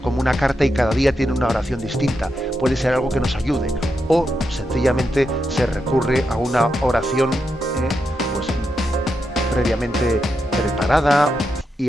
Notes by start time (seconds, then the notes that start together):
Already playing: G#3 C#4 F4 C5
0.04 C2 C#4 F4 G#4 C5
0.20 closed hi-hat
0.33 kick, snare, closed hi-hat
0.48 closed hi-hat
0.62 C#2 C#4 F4 G#4 C5
0.78 closed hi-hat
0.91 C#2, kick, snare, closed hi-hat
1.07 closed hi-hat
1.20 C2 D#3 D#4 F4 G#4 C5
1.36 closed hi-hat
1.50 C2, kick, snare, closed hi-hat, shaker
1.65 closed hi-hat, shaker
1.79 shaker
1.94 C3 D#4 F4 G#4 C5, closed hi-hat, shaker
2.08 C2, kick, snare, closed hi-hat, shaker
2.23 closed hi-hat, shaker
2.37 D#4 F4 G#4 C5, shaker
2.53 closed hi-hat, shaker
2.66 C3, kick, snare, closed hi-hat, shaker
2.82 closed hi-hat, shaker
2.95 D#4 F4 G#4 C5, shaker
3.11 C2, closed hi-hat, shaker
3.24 C2, kick, snare, closed hi-hat, shaker
3.40 closed hi-hat, shaker
3.53 D2 D#4 F4 G#4 C5, shaker
3.69 closed hi-hat, shaker
3.82 D#2 A#3 C#4 D#4 G4 A#4 C#5, kick, snare, closed hi-hat, shaker
3.98 closed hi-hat, shaker
4.12 D#2, shaker
4.27 D#4 G4 A#4 C#5, closed hi-hat, shaker
4.41 kick, snare, closed hi-hat, shaker
4.56 closed hi-hat, shaker
4.70 C#2 D#4 G4 A#4 C5, shaker
4.86 closed hi-hat, shaker
4.99 kick, snare, closed hi-hat, shaker
5.14 closed hi-hat, shaker
5.28 D#2 D#4 G4 A#4 C#5, shaker
5.44 closed hi-hat, shaker
5.57 D#2, kick, snare, closed hi-hat, shaker
5.73 closed hi-hat, shaker
5.86 D#2 D#4 G4 A#4 C5, shaker
6.02 closed hi-hat, shaker
6.16 D#2, kick, snare, closed hi-hat, shaker
6.31 closed hi-hat, shaker
6.45 open hi-hat, shaker
6.60 D#3 D#4 G4 A#4 C5, closed hi-hat, shaker
6.74 D#2, kick, snare, closed hi-hat, shaker
6.89 closed hi-hat, shaker
7.03 D#4 G4 A#4 C5, open hi-hat, shaker
7.19 closed hi-hat, shaker
7.32 D#3, kick, snare, closed hi-hat, shaker
7.48 closed hi-hat, shaker
7.61 D#4 G4 A#4 C5, open hi-hat, shaker
7.77 D#2, closed hi-hat, shaker
7.90 D#2, kick, snare, closed hi-hat, shaker
8.06 closed hi-hat, shaker
8.19 C2 D#4 G4 A#4 C5, snare, open hi-hat, shaker
8.35 closed hi-hat, shaker
8.48 C#2 G#3 C#4 F4 G#4 C5, kick, snare, closed hi-hat, shaker
8.64 closed hi-hat, shaker
8.78 C#2, snare, open hi-hat, shaker
8.93 C#4 F4 G#4 C5, closed hi-hat, shaker
9.07 kick, snare, closed hi-hat, tambourine, shaker
9.22 closed hi-hat, shaker
9.36 C2 C#4 F4 G#4 C5, snare, open hi-hat, shaker
9.52 closed hi-hat, shaker
9.65 kick, snare, closed hi-hat, shaker
9.80 closed hi-hat, shaker
9.94 C#2 C#4 F4 G#4 C5, snare, open hi-hat, shaker
10.10 closed hi-hat, shaker
10.23 C#2, kick, snare, closed hi-hat, tambourine, shaker
10.39 closed hi-hat, shaker
10.52 C2 D#3 C4 D#4 F4 G#4 C5, snare, open hi-hat, shaker
10.68 closed hi-hat, shaker
10.82 C2, kick, snare, closed hi-hat, shaker
10.97 closed hi-hat, shaker
11.11 snare, open hi-hat, shaker
11.26 C3 D#4 F4 G#4 C5, closed hi-hat, shaker
11.40 C2, kick, snare, closed hi-hat, tambourine, shaker
11.55 closed hi-hat, shaker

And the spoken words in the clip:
como una carta y cada día tiene una oración distinta. Puede ser algo que nos ayude. O sencillamente se recurre a una oración eh, pues previamente preparada y,